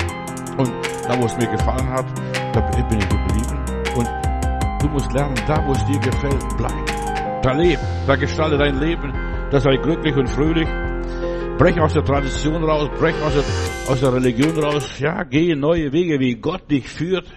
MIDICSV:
0, 0, Header, 1, 10, 480
1, 0, Start_track
1, 0, Key_signature, -4, "minor"
1, 0, Tempo, 377358
1, 109, Time_signature, 4, 2, 24, 8
1, 18910, End_track
2, 0, Start_track
2, 0, Title_t, "Flute section"
2, 0, Program_c, 0, 73
2, 0, Note_on_c, 0, 72, 85
2, 0, Note_on_c, 0, 80, 76
2, 0, Note_on_c, 0, 87, 96
2, 1980, Note_off_c, 0, 80, 0
2, 2032, Note_on_c, 0, 75, 78
2, 5481, Note_off_c, 0, 87, 0
2, 5509, Note_off_c, 0, 75, 0
2, 5552, Note_off_c, 0, 72, 0
2, 5872, Note_on_c, 0, 84, 95
2, 5873, Note_on_c, 0, 70, 84
2, 5873, Note_on_c, 0, 80, 76
2, 9673, Note_off_c, 0, 70, 0
2, 9673, Note_off_c, 0, 80, 0
2, 9673, Note_off_c, 0, 84, 0
2, 9710, Note_on_c, 0, 72, 83
2, 9710, Note_on_c, 0, 80, 76
2, 9710, Note_on_c, 0, 89, 91
2, 17339, Note_off_c, 0, 72, 0
2, 17339, Note_off_c, 0, 80, 0
2, 17339, Note_off_c, 0, 89, 0
2, 18910, End_track
3, 0, Start_track
3, 0, Title_t, "Harp"
3, 0, Program_c, 1, 46
3, 0, Note_on_c, 1, 80, 72
3, 0, Note_on_c, 1, 82, 85
3, 110, Note_on_c, 1, 84, 115
3, 694, Note_off_c, 1, 82, 0
3, 822, Note_on_c, 1, 82, 83
3, 1070, Note_off_c, 1, 80, 0
3, 1075, Note_on_c, 1, 80, 89
3, 1313, Note_on_c, 1, 79, 82
3, 1390, Note_off_c, 1, 80, 0
3, 1554, Note_on_c, 1, 77, 69
3, 1771, Note_off_c, 1, 84, 0
3, 1783, Note_off_c, 1, 79, 0
3, 1788, Note_on_c, 1, 79, 82
3, 2028, Note_on_c, 1, 84, 101
3, 2602, Note_off_c, 1, 82, 0
3, 2744, Note_on_c, 1, 82, 80
3, 2984, Note_on_c, 1, 80, 99
3, 3060, Note_off_c, 1, 79, 0
3, 3232, Note_on_c, 1, 79, 88
3, 3308, Note_off_c, 1, 80, 0
3, 3469, Note_on_c, 1, 80, 85
3, 3545, Note_off_c, 1, 79, 0
3, 3671, Note_off_c, 1, 77, 0
3, 3689, Note_off_c, 1, 84, 0
3, 3957, Note_on_c, 1, 84, 116
3, 4524, Note_off_c, 1, 82, 0
3, 4673, Note_on_c, 1, 82, 76
3, 4901, Note_off_c, 1, 80, 0
3, 4906, Note_on_c, 1, 80, 93
3, 5144, Note_on_c, 1, 79, 88
3, 5220, Note_off_c, 1, 80, 0
3, 5388, Note_on_c, 1, 77, 73
3, 5618, Note_off_c, 1, 84, 0
3, 5619, Note_off_c, 1, 79, 0
3, 5624, Note_on_c, 1, 79, 88
3, 5857, Note_on_c, 1, 84, 121
3, 6454, Note_off_c, 1, 82, 0
3, 6590, Note_on_c, 1, 82, 79
3, 6825, Note_on_c, 1, 80, 95
3, 6901, Note_off_c, 1, 79, 0
3, 7074, Note_on_c, 1, 79, 91
3, 7150, Note_off_c, 1, 80, 0
3, 7302, Note_on_c, 1, 80, 88
3, 7378, Note_off_c, 1, 79, 0
3, 7505, Note_off_c, 1, 77, 0
3, 7518, Note_off_c, 1, 84, 0
3, 7786, Note_on_c, 1, 84, 116
3, 8370, Note_off_c, 1, 82, 0
3, 8506, Note_on_c, 1, 82, 86
3, 8748, Note_off_c, 1, 80, 0
3, 8753, Note_on_c, 1, 80, 90
3, 8983, Note_on_c, 1, 79, 91
3, 9059, Note_off_c, 1, 80, 0
3, 9226, Note_on_c, 1, 77, 73
3, 9447, Note_off_c, 1, 84, 0
3, 9468, Note_off_c, 1, 79, 0
3, 9473, Note_on_c, 1, 79, 86
3, 9703, Note_on_c, 1, 72, 104
3, 10286, Note_off_c, 1, 82, 0
3, 10432, Note_on_c, 1, 70, 75
3, 10671, Note_on_c, 1, 68, 91
3, 10747, Note_off_c, 1, 79, 0
3, 10908, Note_on_c, 1, 67, 82
3, 10984, Note_off_c, 1, 68, 0
3, 11148, Note_on_c, 1, 68, 73
3, 11224, Note_off_c, 1, 67, 0
3, 11343, Note_off_c, 1, 77, 0
3, 11620, Note_off_c, 1, 72, 0
3, 11626, Note_on_c, 1, 72, 100
3, 12349, Note_off_c, 1, 70, 0
3, 12354, Note_on_c, 1, 70, 70
3, 12584, Note_off_c, 1, 68, 0
3, 12590, Note_on_c, 1, 68, 84
3, 12826, Note_on_c, 1, 67, 77
3, 12903, Note_off_c, 1, 68, 0
3, 13072, Note_on_c, 1, 65, 68
3, 13295, Note_off_c, 1, 67, 0
3, 13300, Note_on_c, 1, 67, 76
3, 13542, Note_off_c, 1, 72, 0
3, 13547, Note_on_c, 1, 72, 111
3, 14269, Note_off_c, 1, 70, 0
3, 14274, Note_on_c, 1, 70, 85
3, 14504, Note_on_c, 1, 68, 96
3, 14580, Note_off_c, 1, 67, 0
3, 14750, Note_on_c, 1, 67, 79
3, 14826, Note_off_c, 1, 68, 0
3, 14994, Note_on_c, 1, 68, 69
3, 15070, Note_off_c, 1, 67, 0
3, 15466, Note_off_c, 1, 72, 0
3, 15471, Note_on_c, 1, 72, 113
3, 16179, Note_off_c, 1, 70, 0
3, 16184, Note_on_c, 1, 70, 80
3, 16281, Note_off_c, 1, 65, 0
3, 16428, Note_off_c, 1, 68, 0
3, 16433, Note_on_c, 1, 68, 81
3, 16672, Note_on_c, 1, 67, 78
3, 16748, Note_off_c, 1, 68, 0
3, 16913, Note_on_c, 1, 65, 70
3, 17141, Note_off_c, 1, 67, 0
3, 17146, Note_on_c, 1, 67, 79
3, 17380, Note_off_c, 1, 72, 0
3, 17385, Note_on_c, 1, 72, 107
3, 18107, Note_off_c, 1, 70, 0
3, 18112, Note_on_c, 1, 70, 75
3, 18354, Note_on_c, 1, 68, 102
3, 18431, Note_off_c, 1, 67, 0
3, 18589, Note_on_c, 1, 67, 81
3, 18665, Note_off_c, 1, 68, 0
3, 18829, Note_on_c, 1, 68, 76
3, 18906, Note_off_c, 1, 67, 0
3, 18910, Note_off_c, 1, 65, 0
3, 18910, Note_off_c, 1, 68, 0
3, 18910, Note_off_c, 1, 70, 0
3, 18910, Note_off_c, 1, 72, 0
3, 18910, End_track
4, 0, Start_track
4, 0, Title_t, "Soft synth lead"
4, 0, Program_c, 2, 80
4, 830, Note_on_c, 2, 70, 89
4, 1507, Note_off_c, 2, 70, 0
4, 1549, Note_on_c, 2, 72, 90
4, 1777, Note_off_c, 2, 72, 0
4, 1790, Note_on_c, 2, 70, 86
4, 2018, Note_off_c, 2, 70, 0
4, 2750, Note_on_c, 2, 72, 80
4, 3427, Note_off_c, 2, 72, 0
4, 4671, Note_on_c, 2, 70, 84
4, 5347, Note_off_c, 2, 70, 0
4, 6589, Note_on_c, 2, 72, 90
4, 7266, Note_off_c, 2, 72, 0
4, 8509, Note_on_c, 2, 70, 81
4, 9187, Note_off_c, 2, 70, 0
4, 9228, Note_on_c, 2, 72, 93
4, 9457, Note_off_c, 2, 72, 0
4, 9468, Note_on_c, 2, 70, 84
4, 9697, Note_off_c, 2, 70, 0
4, 10430, Note_on_c, 2, 72, 75
4, 11107, Note_off_c, 2, 72, 0
4, 12349, Note_on_c, 2, 70, 85
4, 13026, Note_off_c, 2, 70, 0
4, 14269, Note_on_c, 2, 72, 92
4, 14946, Note_off_c, 2, 72, 0
4, 16187, Note_on_c, 2, 70, 87
4, 16865, Note_off_c, 2, 70, 0
4, 16909, Note_on_c, 2, 72, 85
4, 17137, Note_off_c, 2, 72, 0
4, 17148, Note_on_c, 2, 70, 87
4, 17377, Note_off_c, 2, 70, 0
4, 18910, End_track
5, 0, Start_track
5, 0, Title_t, "Felt piano"
5, 0, Program_c, 3, 0
5, 0, Control_c, 3, 64, 127
5, 0, Note_on_c, 3, 41, 89
5, 0, Note_on_c, 3, 48, 84
5, 0, Note_on_c, 3, 53, 94
5, 0, Note_on_c, 3, 56, 93
5, 0, Note_on_c, 3, 60, 86
5, 113, Note_off_c, 3, 41, 0
5, 113, Note_on_c, 3, 41, 88
5, 351, Note_off_c, 3, 48, 0
5, 351, Note_on_c, 3, 48, 85
5, 575, Note_off_c, 3, 41, 0
5, 590, Note_off_c, 3, 56, 0
5, 594, Note_on_c, 3, 41, 76
5, 832, Note_off_c, 3, 53, 0
5, 832, Note_on_c, 3, 53, 98
5, 1055, Note_off_c, 3, 41, 0
5, 1072, Note_off_c, 3, 60, 0
5, 1074, Note_on_c, 3, 41, 78
5, 1311, Note_on_c, 3, 56, 85
5, 1531, Note_off_c, 3, 41, 0
5, 1551, Note_off_c, 3, 48, 0
5, 1551, Note_on_c, 3, 41, 87
5, 1792, Note_on_c, 3, 60, 88
5, 2030, Note_off_c, 3, 41, 0
5, 2030, Note_off_c, 3, 56, 0
5, 2030, Note_on_c, 3, 48, 85
5, 2031, Note_off_c, 3, 53, 0
5, 2031, Note_off_c, 3, 60, 0
5, 2049, Control_c, 3, 64, 0
5, 2272, Note_on_c, 3, 51, 75
5, 2298, Control_c, 3, 64, 127
5, 2491, Note_off_c, 3, 48, 0
5, 2511, Note_on_c, 3, 48, 77
5, 2752, Note_on_c, 3, 55, 94
5, 2970, Note_off_c, 3, 48, 0
5, 2989, Note_on_c, 3, 48, 76
5, 3227, Note_on_c, 3, 60, 86
5, 3450, Note_off_c, 3, 48, 0
5, 3469, Note_on_c, 3, 48, 79
5, 3471, Note_off_c, 3, 51, 0
5, 3710, Note_on_c, 3, 72, 95
5, 3928, Note_off_c, 3, 48, 0
5, 3947, Note_on_c, 3, 48, 90
5, 3951, Note_off_c, 3, 55, 0
5, 4188, Note_on_c, 3, 51, 79
5, 4408, Note_off_c, 3, 48, 0
5, 4427, Note_on_c, 3, 48, 77
5, 4429, Note_off_c, 3, 60, 0
5, 4667, Note_on_c, 3, 55, 90
5, 4890, Note_off_c, 3, 48, 0
5, 4909, Note_on_c, 3, 48, 75
5, 4910, Note_off_c, 3, 72, 0
5, 5148, Note_on_c, 3, 60, 83
5, 5371, Note_off_c, 3, 48, 0
5, 5389, Note_off_c, 3, 51, 0
5, 5390, Note_on_c, 3, 48, 86
5, 5628, Note_on_c, 3, 72, 93
5, 5867, Note_on_c, 3, 44, 96
5, 5869, Note_off_c, 3, 55, 0
5, 5869, Note_off_c, 3, 60, 0
5, 5869, Note_off_c, 3, 72, 0
5, 5870, Note_off_c, 3, 48, 0
5, 5884, Control_c, 3, 64, 0
5, 6089, Control_c, 3, 64, 127
5, 6109, Note_on_c, 3, 48, 84
5, 6330, Note_off_c, 3, 44, 0
5, 6349, Note_on_c, 3, 44, 77
5, 6589, Note_on_c, 3, 51, 85
5, 6811, Note_off_c, 3, 44, 0
5, 6830, Note_on_c, 3, 44, 80
5, 7069, Note_on_c, 3, 56, 93
5, 7290, Note_off_c, 3, 44, 0
5, 7309, Note_off_c, 3, 48, 0
5, 7309, Note_on_c, 3, 44, 84
5, 7549, Note_on_c, 3, 58, 90
5, 7771, Note_off_c, 3, 44, 0
5, 7789, Note_off_c, 3, 51, 0
5, 7790, Note_on_c, 3, 44, 93
5, 8031, Note_on_c, 3, 48, 81
5, 8251, Note_off_c, 3, 44, 0
5, 8269, Note_off_c, 3, 56, 0
5, 8270, Note_on_c, 3, 44, 75
5, 8510, Note_on_c, 3, 51, 98
5, 8730, Note_off_c, 3, 44, 0
5, 8749, Note_off_c, 3, 58, 0
5, 8749, Note_on_c, 3, 44, 68
5, 8989, Note_on_c, 3, 56, 88
5, 9211, Note_off_c, 3, 44, 0
5, 9230, Note_on_c, 3, 44, 82
5, 9231, Note_off_c, 3, 48, 0
5, 9470, Note_on_c, 3, 58, 82
5, 9708, Note_on_c, 3, 41, 83
5, 9709, Note_off_c, 3, 56, 0
5, 9710, Note_off_c, 3, 44, 0
5, 9710, Note_off_c, 3, 51, 0
5, 9710, Note_off_c, 3, 58, 0
5, 9724, Control_c, 3, 64, 0
5, 9950, Note_on_c, 3, 48, 65
5, 9962, Control_c, 3, 64, 127
5, 10171, Note_off_c, 3, 41, 0
5, 10190, Note_on_c, 3, 41, 66
5, 10430, Note_on_c, 3, 53, 90
5, 10652, Note_off_c, 3, 41, 0
5, 10671, Note_on_c, 3, 41, 70
5, 10911, Note_on_c, 3, 56, 79
5, 11133, Note_off_c, 3, 41, 0
5, 11150, Note_off_c, 3, 48, 0
5, 11152, Note_on_c, 3, 41, 88
5, 11390, Note_on_c, 3, 60, 85
5, 11612, Note_off_c, 3, 41, 0
5, 11630, Note_off_c, 3, 53, 0
5, 11631, Note_on_c, 3, 41, 88
5, 11872, Note_on_c, 3, 48, 76
5, 12090, Note_off_c, 3, 41, 0
5, 12109, Note_on_c, 3, 41, 67
5, 12111, Note_off_c, 3, 56, 0
5, 12350, Note_on_c, 3, 53, 93
5, 12571, Note_off_c, 3, 41, 0
5, 12590, Note_off_c, 3, 60, 0
5, 12590, Note_on_c, 3, 41, 74
5, 12830, Note_on_c, 3, 56, 82
5, 13052, Note_off_c, 3, 41, 0
5, 13071, Note_off_c, 3, 48, 0
5, 13071, Note_on_c, 3, 41, 87
5, 13309, Note_on_c, 3, 60, 89
5, 13532, Note_off_c, 3, 41, 0
5, 13550, Note_off_c, 3, 53, 0
5, 13551, Note_on_c, 3, 41, 91
5, 13789, Note_on_c, 3, 48, 76
5, 14010, Note_off_c, 3, 41, 0
5, 14029, Note_on_c, 3, 41, 71
5, 14030, Note_off_c, 3, 56, 0
5, 14270, Note_on_c, 3, 53, 89
5, 14492, Note_off_c, 3, 41, 0
5, 14509, Note_off_c, 3, 60, 0
5, 14511, Note_on_c, 3, 41, 78
5, 14747, Note_on_c, 3, 56, 90
5, 14968, Note_off_c, 3, 41, 0
5, 14987, Note_on_c, 3, 41, 85
5, 14989, Note_off_c, 3, 48, 0
5, 15230, Note_on_c, 3, 60, 81
5, 15450, Note_off_c, 3, 41, 0
5, 15469, Note_on_c, 3, 41, 88
5, 15470, Note_off_c, 3, 53, 0
5, 15707, Note_on_c, 3, 48, 80
5, 15930, Note_off_c, 3, 41, 0
5, 15948, Note_off_c, 3, 56, 0
5, 15949, Note_on_c, 3, 41, 72
5, 16187, Note_on_c, 3, 53, 94
5, 16410, Note_off_c, 3, 41, 0
5, 16429, Note_on_c, 3, 41, 77
5, 16430, Note_off_c, 3, 60, 0
5, 16667, Note_on_c, 3, 56, 82
5, 16888, Note_off_c, 3, 41, 0
5, 16907, Note_on_c, 3, 41, 88
5, 16908, Note_off_c, 3, 48, 0
5, 17149, Note_on_c, 3, 60, 84
5, 17388, Note_off_c, 3, 56, 0
5, 17389, Note_off_c, 3, 41, 0
5, 17389, Note_off_c, 3, 53, 0
5, 17389, Note_off_c, 3, 60, 0
5, 17408, Control_c, 3, 64, 0
5, 17634, Control_c, 3, 64, 127
5, 18910, End_track
6, 0, Start_track
6, 0, Title_t, "808-style bass"
6, 0, Program_c, 4, 38
6, 2030, Note_on_c, 4, 36, 115
6, 2260, Note_off_c, 4, 36, 0
6, 2270, Note_on_c, 4, 48, 107
6, 3191, Note_off_c, 4, 48, 0
6, 3230, Note_on_c, 4, 39, 110
6, 3460, Note_off_c, 4, 39, 0
6, 3470, Note_on_c, 4, 36, 104
6, 3830, Note_on_c, 4, 39, 96
6, 3849, Note_off_c, 4, 36, 0
6, 3944, Note_off_c, 4, 39, 0
6, 3950, Note_on_c, 4, 36, 111
6, 4181, Note_off_c, 4, 36, 0
6, 4190, Note_on_c, 4, 36, 108
6, 5342, Note_off_c, 4, 36, 0
6, 5390, Note_on_c, 4, 36, 108
6, 5620, Note_off_c, 4, 36, 0
6, 5629, Note_on_c, 4, 36, 107
6, 5860, Note_off_c, 4, 36, 0
6, 5870, Note_on_c, 4, 32, 113
6, 6100, Note_off_c, 4, 32, 0
6, 6109, Note_on_c, 4, 32, 110
6, 7031, Note_off_c, 4, 32, 0
6, 7069, Note_on_c, 4, 32, 110
6, 7300, Note_off_c, 4, 32, 0
6, 7309, Note_on_c, 4, 44, 109
6, 7770, Note_off_c, 4, 44, 0
6, 7789, Note_on_c, 4, 32, 110
6, 8020, Note_off_c, 4, 32, 0
6, 8028, Note_on_c, 4, 32, 109
6, 9181, Note_off_c, 4, 32, 0
6, 9709, Note_on_c, 4, 29, 113
6, 9940, Note_off_c, 4, 29, 0
6, 9949, Note_on_c, 4, 41, 107
6, 10871, Note_off_c, 4, 41, 0
6, 10910, Note_on_c, 4, 32, 104
6, 11141, Note_off_c, 4, 32, 0
6, 11151, Note_on_c, 4, 29, 105
6, 11511, Note_on_c, 4, 32, 96
6, 11530, Note_off_c, 4, 29, 0
6, 11624, Note_off_c, 4, 32, 0
6, 11631, Note_on_c, 4, 29, 108
6, 11861, Note_off_c, 4, 29, 0
6, 11872, Note_on_c, 4, 29, 103
6, 13023, Note_off_c, 4, 29, 0
6, 13072, Note_on_c, 4, 29, 106
6, 13301, Note_off_c, 4, 29, 0
6, 13311, Note_on_c, 4, 29, 99
6, 13541, Note_off_c, 4, 29, 0
6, 13551, Note_on_c, 4, 29, 112
6, 13781, Note_off_c, 4, 29, 0
6, 13790, Note_on_c, 4, 29, 105
6, 14711, Note_off_c, 4, 29, 0
6, 14750, Note_on_c, 4, 29, 100
6, 14980, Note_off_c, 4, 29, 0
6, 14990, Note_on_c, 4, 41, 102
6, 15451, Note_off_c, 4, 41, 0
6, 15469, Note_on_c, 4, 29, 113
6, 15700, Note_off_c, 4, 29, 0
6, 15709, Note_on_c, 4, 29, 103
6, 16862, Note_off_c, 4, 29, 0
6, 16909, Note_on_c, 4, 29, 105
6, 17140, Note_off_c, 4, 29, 0
6, 17149, Note_on_c, 4, 41, 105
6, 17380, Note_off_c, 4, 41, 0
6, 18910, End_track
7, 0, Start_track
7, 0, Title_t, "Downlifter"
7, 0, Program_c, 5, 103
7, 9709, Note_on_c, 5, 60, 83
7, 13549, Note_off_c, 5, 60, 0
7, 18910, End_track
8, 0, Start_track
8, 0, Title_t, "Impact"
8, 0, Program_c, 6, 103
8, 17388, Note_on_c, 6, 60, 82
8, 18910, Note_off_c, 6, 60, 0
8, 18910, End_track
9, 0, Start_track
9, 0, Title_t, "Reverse cymbal"
9, 0, Program_c, 7, 119
9, 16428, Note_on_c, 7, 60, 86
9, 17389, Note_off_c, 7, 60, 0
9, 18910, End_track
10, 0, Start_track
10, 0, Title_t, "Drums"
10, 110, Note_on_c, 9, 42, 81
10, 237, Note_off_c, 9, 42, 0
10, 350, Note_on_c, 9, 46, 95
10, 351, Note_on_c, 9, 42, 74
10, 471, Note_off_c, 9, 42, 0
10, 471, Note_on_c, 9, 42, 73
10, 477, Note_off_c, 9, 46, 0
10, 592, Note_off_c, 9, 42, 0
10, 592, Note_on_c, 9, 42, 82
10, 720, Note_off_c, 9, 42, 0
10, 831, Note_on_c, 9, 42, 77
10, 958, Note_off_c, 9, 42, 0
10, 1071, Note_on_c, 9, 39, 125
10, 1071, Note_on_c, 9, 42, 67
10, 1131, Note_off_c, 9, 42, 0
10, 1131, Note_on_c, 9, 42, 68
10, 1191, Note_off_c, 9, 42, 0
10, 1191, Note_on_c, 9, 42, 66
10, 1199, Note_off_c, 9, 39, 0
10, 1251, Note_off_c, 9, 42, 0
10, 1251, Note_on_c, 9, 42, 67
10, 1311, Note_off_c, 9, 42, 0
10, 1311, Note_on_c, 9, 42, 81
10, 1432, Note_on_c, 9, 39, 68
10, 1438, Note_off_c, 9, 42, 0
10, 1551, Note_on_c, 9, 42, 65
10, 1559, Note_off_c, 9, 39, 0
10, 1671, Note_off_c, 9, 42, 0
10, 1671, Note_on_c, 9, 42, 66
10, 1790, Note_off_c, 9, 42, 0
10, 1790, Note_on_c, 9, 42, 92
10, 1918, Note_off_c, 9, 42, 0
10, 2030, Note_on_c, 9, 36, 116
10, 2030, Note_on_c, 9, 42, 80
10, 2157, Note_off_c, 9, 36, 0
10, 2157, Note_off_c, 9, 42, 0
10, 2270, Note_on_c, 9, 36, 97
10, 2270, Note_on_c, 9, 42, 86
10, 2397, Note_off_c, 9, 36, 0
10, 2397, Note_off_c, 9, 42, 0
10, 2512, Note_on_c, 9, 42, 80
10, 2639, Note_off_c, 9, 42, 0
10, 2751, Note_on_c, 9, 42, 78
10, 2878, Note_off_c, 9, 42, 0
10, 2990, Note_on_c, 9, 42, 79
10, 2991, Note_on_c, 9, 39, 122
10, 3117, Note_off_c, 9, 42, 0
10, 3118, Note_off_c, 9, 39, 0
10, 3231, Note_on_c, 9, 36, 101
10, 3358, Note_off_c, 9, 36, 0
10, 3469, Note_on_c, 9, 42, 79
10, 3470, Note_on_c, 9, 36, 88
10, 3596, Note_off_c, 9, 42, 0
10, 3597, Note_off_c, 9, 36, 0
10, 3710, Note_on_c, 9, 42, 82
10, 3831, Note_on_c, 9, 39, 92
10, 3838, Note_off_c, 9, 42, 0
10, 3950, Note_on_c, 9, 36, 117
10, 3950, Note_on_c, 9, 42, 80
10, 3958, Note_off_c, 9, 39, 0
10, 4077, Note_off_c, 9, 36, 0
10, 4077, Note_off_c, 9, 42, 0
10, 4189, Note_on_c, 9, 46, 92
10, 4190, Note_on_c, 9, 36, 93
10, 4190, Note_on_c, 9, 42, 53
10, 4251, Note_off_c, 9, 42, 0
10, 4251, Note_on_c, 9, 42, 62
10, 4310, Note_off_c, 9, 42, 0
10, 4310, Note_on_c, 9, 42, 79
10, 4317, Note_off_c, 9, 36, 0
10, 4317, Note_off_c, 9, 46, 0
10, 4370, Note_off_c, 9, 42, 0
10, 4370, Note_on_c, 9, 42, 86
10, 4431, Note_off_c, 9, 42, 0
10, 4431, Note_on_c, 9, 42, 82
10, 4558, Note_off_c, 9, 42, 0
10, 4670, Note_on_c, 9, 42, 76
10, 4797, Note_off_c, 9, 42, 0
10, 4910, Note_on_c, 9, 39, 124
10, 4910, Note_on_c, 9, 42, 49
10, 4969, Note_off_c, 9, 42, 0
10, 4969, Note_on_c, 9, 42, 61
10, 5029, Note_off_c, 9, 42, 0
10, 5029, Note_on_c, 9, 42, 69
10, 5037, Note_off_c, 9, 39, 0
10, 5089, Note_off_c, 9, 42, 0
10, 5089, Note_on_c, 9, 42, 81
10, 5149, Note_off_c, 9, 42, 0
10, 5149, Note_on_c, 9, 42, 81
10, 5276, Note_off_c, 9, 42, 0
10, 5387, Note_on_c, 9, 42, 79
10, 5389, Note_on_c, 9, 36, 90
10, 5515, Note_off_c, 9, 42, 0
10, 5517, Note_off_c, 9, 36, 0
10, 5629, Note_on_c, 9, 36, 90
10, 5629, Note_on_c, 9, 42, 91
10, 5756, Note_off_c, 9, 36, 0
10, 5756, Note_off_c, 9, 42, 0
10, 5869, Note_on_c, 9, 36, 123
10, 5869, Note_on_c, 9, 42, 78
10, 5996, Note_off_c, 9, 36, 0
10, 5996, Note_off_c, 9, 42, 0
10, 6108, Note_on_c, 9, 42, 82
10, 6109, Note_on_c, 9, 36, 95
10, 6235, Note_off_c, 9, 42, 0
10, 6236, Note_off_c, 9, 36, 0
10, 6350, Note_on_c, 9, 42, 82
10, 6478, Note_off_c, 9, 42, 0
10, 6589, Note_on_c, 9, 42, 75
10, 6717, Note_off_c, 9, 42, 0
10, 6829, Note_on_c, 9, 39, 125
10, 6829, Note_on_c, 9, 42, 78
10, 6956, Note_off_c, 9, 42, 0
10, 6957, Note_off_c, 9, 39, 0
10, 7069, Note_on_c, 9, 36, 96
10, 7197, Note_off_c, 9, 36, 0
10, 7307, Note_on_c, 9, 42, 78
10, 7309, Note_on_c, 9, 36, 89
10, 7435, Note_off_c, 9, 42, 0
10, 7436, Note_off_c, 9, 36, 0
10, 7549, Note_on_c, 9, 42, 88
10, 7669, Note_on_c, 9, 39, 93
10, 7676, Note_off_c, 9, 42, 0
10, 7788, Note_on_c, 9, 42, 76
10, 7789, Note_on_c, 9, 36, 117
10, 7796, Note_off_c, 9, 39, 0
10, 7915, Note_off_c, 9, 42, 0
10, 7916, Note_off_c, 9, 36, 0
10, 8028, Note_on_c, 9, 42, 71
10, 8028, Note_on_c, 9, 46, 89
10, 8029, Note_on_c, 9, 36, 97
10, 8148, Note_off_c, 9, 42, 0
10, 8148, Note_on_c, 9, 42, 73
10, 8155, Note_off_c, 9, 46, 0
10, 8156, Note_off_c, 9, 36, 0
10, 8270, Note_off_c, 9, 42, 0
10, 8270, Note_on_c, 9, 42, 81
10, 8397, Note_off_c, 9, 42, 0
10, 8508, Note_on_c, 9, 42, 76
10, 8635, Note_off_c, 9, 42, 0
10, 8748, Note_on_c, 9, 42, 67
10, 8749, Note_on_c, 9, 39, 124
10, 8808, Note_off_c, 9, 42, 0
10, 8808, Note_on_c, 9, 42, 66
10, 8869, Note_off_c, 9, 42, 0
10, 8869, Note_on_c, 9, 42, 66
10, 8876, Note_off_c, 9, 39, 0
10, 8929, Note_off_c, 9, 42, 0
10, 8929, Note_on_c, 9, 42, 66
10, 8989, Note_off_c, 9, 42, 0
10, 8989, Note_on_c, 9, 42, 78
10, 9110, Note_on_c, 9, 39, 69
10, 9116, Note_off_c, 9, 42, 0
10, 9237, Note_off_c, 9, 39, 0
10, 17388, Note_on_c, 9, 42, 76
10, 17388, Note_on_c, 9, 49, 92
10, 17515, Note_off_c, 9, 42, 0
10, 17515, Note_off_c, 9, 49, 0
10, 17629, Note_on_c, 9, 42, 89
10, 17756, Note_off_c, 9, 42, 0
10, 17871, Note_on_c, 9, 42, 73
10, 17998, Note_off_c, 9, 42, 0
10, 18110, Note_on_c, 9, 42, 73
10, 18237, Note_off_c, 9, 42, 0
10, 18349, Note_on_c, 9, 42, 78
10, 18350, Note_on_c, 9, 39, 122
10, 18430, Note_off_c, 9, 42, 0
10, 18430, Note_on_c, 9, 42, 64
10, 18477, Note_off_c, 9, 39, 0
10, 18509, Note_off_c, 9, 42, 0
10, 18509, Note_on_c, 9, 42, 46
10, 18590, Note_off_c, 9, 42, 0
10, 18590, Note_on_c, 9, 42, 76
10, 18711, Note_on_c, 9, 39, 66
10, 18717, Note_off_c, 9, 42, 0
10, 18829, Note_on_c, 9, 42, 74
10, 18838, Note_off_c, 9, 39, 0
10, 18910, Note_off_c, 9, 42, 0
10, 18910, End_track
0, 0, End_of_file